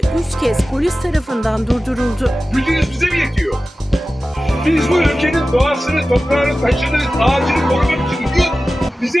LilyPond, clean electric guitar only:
\new Staff \with { instrumentName = "Clean electric guitar" } { \time 4/4 \key f \lydian \tempo 4 = 108 <c' e' a' c''>16 r16 <c' e' a' c''>16 <c' e' a' c''>16 r8 <c' e' a' c''>16 r8 <c' e' a' c''>16 r4 <g d' g' c''>16 r16 | <g d' g' c''>16 r16 <g d' g' c''>16 <g d' g' c''>16 r8 <g d' g' c''>16 r8 <g d' g' c''>16 r8 <g d' g' c''>16 r8 <c' f' a' c''>16 | <c' f' a' c''>16 r16 <c' f' a' c''>16 <c' f' a' c''>16 r8 <c' f' a' c''>16 r8 <c' f' a' c''>16 r8. <c' f' a' c''>16 r8 | <g c' e' b'>16 r16 <g c' e' b'>16 <g c' e' b'>16 r8 <g c' e' b'>16 r8 <g c' e' b'>16 r8 <g c' e' b'>16 r8 <g c' e' b'>16 | }